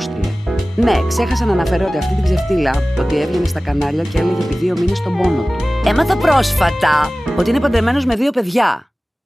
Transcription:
Already playing: E2 E3 A#3 D#4 F#4 G#5
0.22 G#2, snare, ride
0.46 F#3 B3 E4 G#4, kick
0.57 F#2, hi-hat pedal, ride
0.82 F#3 B3 E4 G#4, kick, ride
0.94 D#2 C#6, ride
1.18 B5
1.29 C#2 A#5, ride
1.53 F#3 B3 E4 G#4 C#5
1.65 B1 E5, ride
1.88 G#5
2.01 C#2 F#5, hi-hat pedal, ride
2.24 D#5, kick, ride
2.37 G#1 E5, ride
2.73 B1 C#5, hi-hat pedal, ride
2.97 G#3 C#4 F#4 A#4 B4, ride
3.08 D#2 B4, ride
3.21 snare
3.33 snare
3.44 F2, ride
3.69 kick
3.80 G2, hi-hat pedal, ride
4.05 snare, ride
4.15 A2 G3 C4 F4 A4, hi-hat pedal, ride
4.40 snare, ride
4.51 A#2, ride
4.76 snare
4.87 G#2, hi-hat pedal, ride
4.92 A#4
5.14 G4
5.22 F2 F3 A#3 D#4 G#4, ride
5.29 G#4
5.47 A#4, muted upright bass stroke, kick
5.60 A#1 C5, ride
5.83 F3 A#3 D#4 G#4, snare
5.95 G#1, ride
5.99 G#4
6.07 snare
6.19 C5, snare
6.30 G1, hi-hat pedal, ride
6.35 D5
6.55 C5, kick, ride
6.66 A#1, ride
6.92 snare
7.02 D2, hi-hat pedal, ride
7.26 F3 A#3 D#4 G#4, muted upright bass stroke, ride
7.37 D#2, ride
7.75 F2, ride
8.10 G2

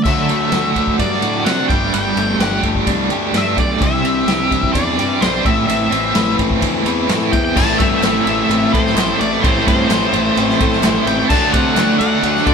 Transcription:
0.04 D2 D3 F#3 A3 D4 F#4 E5, kick, crash
0.29 A3 D4 F#4, ride
0.52 D2 F#3 A3 D4 F#4, snare, ride
0.76 D3 F#3 A3 D4 F#4, kick, ride
0.87 kick
0.99 G2 D3 F#3 A3 D4 F#4 D5, kick, ride
1.22 A2 A3 D4 F#4, ride
1.44 C3 D3 F#3 A3 D4 F#5, snare, ride
1.48 F#4
1.68 G1 G3 D4 G4 G5, kick, ride
1.73 A3
1.93 G1 G3 A3 D4 G4 G5, ride
2.17 G1 A3 D4 G4, ride
2.38 G1 G3 A3 D4 F#5, snare, ride
2.42 G4
2.63 G1 A3 D4 G4, kick, ride
2.75 kick
2.86 C2 G3 A3 D4 G4, kick, ride
3.08 D2 A3 D4 G4, ride
3.13 G3
3.32 G2 G3 A3 D4, snare, ride
3.37 E5
3.55 B1 A3 D4 G4, kick, ride
3.59 D5
3.79 C2 C3 E3 G3 C4 D4 E4, kick, ride
3.83 E5
4.02 G3 C4 D4 E4, ride
4.27 C2 E3 G3 D4 E4 G4, snare, ride
4.49 C3 E3 G3 C4 D4 E4, kick, ride
4.63 kick
4.73 E2 C3 E3 G3 D4 E4 D5, kick, ride
4.98 G2 G3 D4 G4, ride
5.20 B1 C3 E3 G3 C4 D4 E4 C5, snare, ride
5.44 A1 A2 E3 A3 B3 C4 E4 E5, kick, ride
5.67 A1 A2 E3 B3 C4 E4 E5, ride
5.91 A1 B3 C4 E4, ride
6.15 A1 A2 E3 A3 B3 C4 E4 B4, snare, ride
6.39 A1 B3 C4 E4, kick, ride
6.51 kick
6.61 D2 A2 E3 B3 C4 E4, kick, ride
6.84 E2 A3 B3 C4 E4 B4, ride
6.88 A2 E3
7.08 A2 E3 B3 C4 E4, snare, ride
7.31 E2 B3 C4 E4 G5, kick, ride
7.45 G5
7.55 A1 A2 E3 A3 C4 E4 A5, kick, crash
7.78 G2 A2 E3 A3 C4 E4 E5, kick, ride
8.02 A1 A2 E3 A3 C4 E4, snare, clap, ride
8.25 A1 A2 E3 A3 C4 E4 E5, ride
8.49 A1 A2 E3 A3 C4 E4, ride
8.72 A2 E3 A3 C4 E4 C5, kick, ride
8.76 E4
8.86 snare
8.95 A1 A2 E3 A3 C4 E4, snare, clap, ride
9.19 A1 A2 E3 A3 C4 E4 D5, ride
9.24 E4
9.42 A1 A2 E3 A3 C4 E4 C5, kick, ride
9.66 G2 A2 E3 A3 C4 E4 C5, kick, ride
9.90 A1 A2 E3 A3 C4 E4, snare, clap, ride
10.13 A1 A2 E3 A3 C4 E4, ride
10.35 A1 A2 E3 A3 C4 E4, ride
10.49 snare
10.60 A2 E3 A3 C4 E4, kick, ride
10.72 snare
10.82 A1 A2 E3 A3 C4 E4, snare, clap, ride
11.05 A1 A2 E3 A3 C4 E4 G5, ride
11.10 E4
11.19 G5
11.29 D2 D3 A3 D4 F#4 A5, kick, crash
11.52 C3 D3 A3 D4 F#4 F#5, kick, ride
11.76 D2 D3 A3 D4 F#4, snare, clap, ride
11.99 D2 D3 A3 D4 F#4 F#5, ride
12.22 D2 D3 A3 D4 F#4, ride
12.36 snare
12.45 D3 A3 D4 F#4 D5, kick, ride

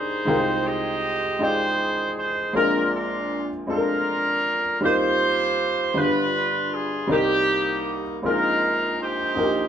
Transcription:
Already playing: C2 C3 D#3 A#3 D4 D#4 G4 G#4 B4 C5 D5
0.25 C2 C3 G#3 D#4 F4 A#4 G5
0.35 C5
0.66 G4 G#4 D#5
1.39 G#3 D#4 F4 G#4 D5 G5
1.44 C5
2.19 C5
2.53 A#1 A#2 G#3 C4 D4 F4 A#4
2.94 A#4
3.67 G#3 C4 D4 F4 A4
3.71 A#4
3.77 A#4
4.81 D#2 D#3 G3 C4 D#4 F4 G4 C5
4.85 A#4
5.94 G1 G2 G3 B3 D4 F4 G#4
5.98 B4
6.04 B4
6.74 G#4
7.07 C2 C3 G3 C4 D#4 A#4 D5
7.11 A#3 G4
8.22 A#1 A#2 G#3 C4 D4 D#4 F4 A#4
8.26 A#4
8.31 D#4
9.01 D#4 G4 C5
9.35 A#1 A#2 D#4 F#4 A#4
9.43 G4

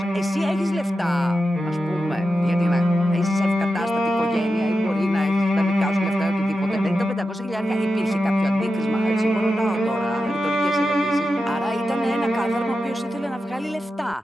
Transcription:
Already playing: G3
1.00 F3
1.53 D#3 G3
2.12 F3
3.23 G3
3.78 A#3
4.35 A3
4.87 G3
6.70 A3
6.78 G3
6.86 F3
6.95 G3
7.57 A3
8.10 G3
8.60 A#3
8.67 A3
9.73 A#3
10.26 D4
11.37 A#3

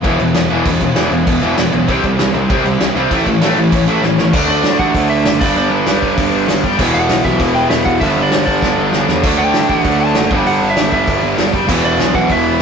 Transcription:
0.03 E1 E2 B2 E3 G3 B3 E4, kick, crash
0.19 E1 E2 B2, crash
0.33 E1 E2 B2 E3 G3 B3 E4, snare, crash
0.48 E1 E2 B2 E3 G3 B3 E4, crash
0.64 E1 E2 B2 E3 G3 B3 E4, kick, crash
0.81 E1 E2 B2, kick, crash
0.94 E1 E2 B2 E3 G3 B3 E4, snare, crash
1.10 E1 E2 B2 E3 G3 B3 E4, crash
1.25 E1 E2 B2 E3 G3 B3 E4, kick, crash
1.41 E1 E2 B2 E3, crash
1.56 E1 E2 B2 E3 G3 B3 E4, snare, crash
1.72 B1 E2 B2 E3 G3 B3 E4, crash
1.87 C2 C3 E3 G3 C4 E4, kick, crash
2.03 C2 C3 G3, kick, crash
2.17 C2 C3 E3 G3 C4 E4, snare, crash
2.33 C2 C3 E3 G3 C4 E4, crash
2.48 C2 C3 E3 G3 C4 E4, kick, crash
2.64 C2 C3 G3, crash
2.78 C2 C3 E3 G3 C4 E4, snare, crash
2.94 C2 C3 E3 G3 C4 E4, crash
3.09 A1 A2 E3 A3 C#4 E4, kick, crash
3.26 A1 A2 E3, kick, crash
3.40 A1 A2 E3 A3 C#4 E4, snare, crash
3.56 A1 A2 E3 A3 C#4 E4, crash
3.71 A1 A2 E3 A3 C#4 E4, kick, crash
3.86 A1 A2 E3 A3, crash
4.01 A1 A2 E3 A3 C#4 E4, snare
4.17 A1 A2 E3 A3 C#4 E4, snare
4.32 D2 D3 F#3 A3 D4, kick, crash
4.48 D2 D5
4.63 A2, snare, open hi-hat
4.79 A1 D3 A3 D4 F#5, kick
4.93 D2 D3 F#3 A3 D4, kick, open hi-hat
5.10 E5
5.24 F#1, snare, open hi-hat
5.39 G1 G2 D3 G3 B3 D4 D5, kick, crash
5.55 G1 D5
5.70 G1 B4
5.86 G1 G2 D3 G3 B4, snare, open hi-hat
6.00 G2 D3 G3 B3 D4, kick
6.18 G1, kick, open hi-hat
6.32 G1
6.48 G1, snare, open hi-hat
6.63 G1, kick
6.77 E1 E2 B2 E3 G3 B3 E4, kick, crash
6.81 E3
6.93 E1 F#5
7.09 B1, snare, open hi-hat
7.23 B1 E2 B2 E3 E5, kick
7.38 E1 E3 G3 B3 E4, kick, open hi-hat
7.55 G5
7.70 E1 E5, snare, open hi-hat
7.85 E1 F#5, kick
7.99 G1 G2 D3 G3 B3 D4 E5, kick, open hi-hat
8.16 G1
8.22 D5
8.32 G1, snare, open hi-hat
8.45 G2 D3 G3 D5, kick
8.62 G1 G2 D3 G3 B3 D4, kick, snare
8.77 G1
8.92 G1, snare
9.08 E2, snare
9.23 D2 D3 F#3 A3 D4, kick, splash, crash
9.38 D2 G5
9.54 A2, snare, open hi-hat
9.68 A1 D3 A3 D4 F#5, kick
9.83 D2 D3 F#3 A3 D4, kick, open hi-hat
10.01 A5
10.15 F#1 F#5, snare, open hi-hat
10.29 G1 G2 D3 G3 B3 D4 G5, kick
10.46 G1 F#5, open hi-hat
10.62 G1
10.70 E5
10.76 G1 G2 D3 G3, snare, open hi-hat
10.90 G2 D3 G3 B3 D4 E5, kick
11.08 G1, kick, open hi-hat
11.23 G1
11.38 G1, snare, open hi-hat
11.53 F#1, kick
11.67 E1 E2 B2 E3 G3 B3 E4, kick, crash
11.71 E3
11.84 E1 D5
11.98 B1, snare, open hi-hat
12.14 B1 E2 B2 E3 F#5, kick
12.27 E1 E3 G3 B3 E4 E5, kick, open hi-hat

